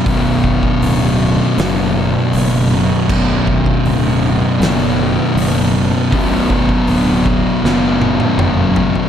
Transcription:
<<
  \new Staff \with { instrumentName = "Synth drone" } { \time 4/4 \key b \minor \tempo 4 = 79 <fis a d'>1~ | <fis a d'>1~ | <fis a d'>1 | }
  \new Staff \with { instrumentName = "Distorted electric guitar" } { \clef bass \time 4/4 \key b \minor <b,, fis, b,>2 <b,, fis, b,>2 | <b,, fis, b,>2 <b,, fis, b,>2 | <b,, fis, b,>2 <b,, fis, b,>2 | }
  \new Staff \with { instrumentName = "Distorted electric guitar" } { \clef bass \time 4/4 \key b \minor <b,, fis, b,>2.~ <b,, fis, b,>8 <b,, fis, b,>8 | <b,, fis, b,>2.~ <b,, fis, b,>8 <b,, fis, b,>8 | <b,, fis, b,>2.~ <b,, fis, b,>8 <b,, fis, b,>8 | }
  \new Staff \with { instrumentName = "Fingered electric bass" } { \clef bass \time 4/4 \key b \minor b,,,4 d,,4 fis,,4 fis,,4 | b,,,4 d,,4 fis,,4 fis,,4 | b,,,4 d,,4 fis,,4 fis,,4 | }
  \new DrumStaff \with { instrumentName = "Drums" } \drummode { \time 4/4 <hho bd>8 bd16 bd16 hho4 <hho sn>4 hho4 | <cymc bd>8 bd16 bd16 hho4 <hho sn>4 hho4 | <hho bd>8 bd16 bd16 hho8 bd8 sn8 tommh16 tommh16 toml8 tomfh16 tomfh16 | }
>>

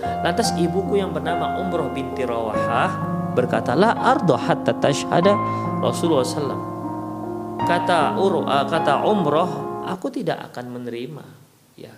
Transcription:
\new Staff \with { instrumentName = "Grand piano" } { \time 12/8 \key f \minor \tempo 4. = 48 << { f''8 g''4 f''4. des''4. aes''4. | c'''2. bes''4. aes''8 r4 | } \\ { f,8 f8 c'8 aes'8 f'8 aes'8 aes,,8 f8 c'8 f'8 c'8 f'8 | a,,8 f8 ees'8 f'8 ees'8 f'8 bes,,8 aes8 des'8 f'8 aes'8 f'8 | } >> }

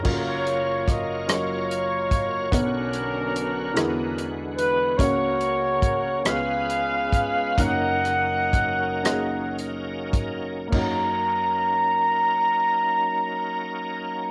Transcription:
<<
  \new Staff \with { instrumentName = "Horn section" } { \time 6/8 \key fis \major \tempo 4. = 47 << { cis''4 dis''8 cis''4. | ais'2 r8 b'8 | cis''4. eis''4. | fis''2 r4 |
ais''2. | } \\ { <eis' ais'>4. <eis' ais'>4. | <cis' d'>2 r4 | <fis' ais'>4. <gis' b'>4. | <ais' dis''>2 r4 |
r2. | } >> }
  \new Staff \with { instrumentName = "Grand piano" } { \time 6/8 \key fis \major <fis cis' eis' ais' cis''>4 r8 <fis cis' eis' ais' dis''>4 r8 | <d b fis' cis''>4 r8 <d b e' fis' gis' ais'>4 r8 | <ais cis' fis' ais' cis''>4 r8 <b cis' eis' gis' b'>4 r8 | <ais cis' dis' fis' ais'>4 r8 <ais cis' dis' fis' gis'>4 r8 |
<ais cis' dis' fis' ais'>2. | }
  \new Staff \with { instrumentName = "Grand piano" } { \clef bass \time 6/8 \key fis \major <fis,, fis,>2. | <b,, b,>4. <e, e>4. | <cis, cis>4. <cis, cis>4. | <fis,, fis,>2. |
fis,2. | }
  \new Staff \with { instrumentName = "Tonewheel organ" } { \time 6/8 \key fis \major ais'2. | fis'2.~ | fis'4. b'4. | ais'2. |
<fis ais cis' dis' ais'>2. | }
  \new Staff \with { instrumentName = "Tonewheel organ" } { \time 6/8 \key fis \major <fis ais eis' cis''>2. | <d b>4. <d e gis b>4. | <cis ais cis'>4. <gis b eis'>4. | <fis ais dis'>2. |
r2. | }
  \new DrumStaff \with { instrumentName = "Drums" } \drummode { \time 6/8 <cymc bd>8 hh8 <hh bd ss>8 <hh ss>8 hh8 <hh bd>8 | <hh bd>8 hh8 hh8 <hh ss>8 hh8 hh8 | <hh bd>8 hh8 <hh bd>8 <hh ss>8 hh8 <hh bd>8 | <hh bd>8 <hh ss>8 <hh bd>8 <hh ss>8 hh8 <hh bd>8 |
<cymc bd>4. r4. | }
>>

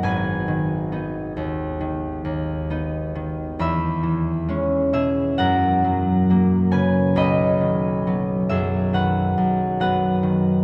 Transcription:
<<
  \new Staff \with { instrumentName = "Harp" } { \time 4/4 \key b \major \tempo 4 = 68 <b' dis'' gis''>1 | <e'' b''>4. <gis' e''>8 <ais' fis''>4. <b' gis''>8 | <dis'' b''>4. <gis' e''>8 <b' fis''>4 <b' fis''>4 | }
  \new Staff \with { instrumentName = "Harp" } { \clef bass \time 4/4 \key b \major <gis,, b dis'>8 dis8 <b dis'>8 dis,8 dis8 dis,8 <b dis'>8 dis8 | e,8 e8 <gis cis'>8 b,8 fis,8 fis8 <fis ais>8 cis8 | b,,8 dis8 <fis b>8 fis,8 dis8 fis,8 <fis b>8 dis8 | }
>>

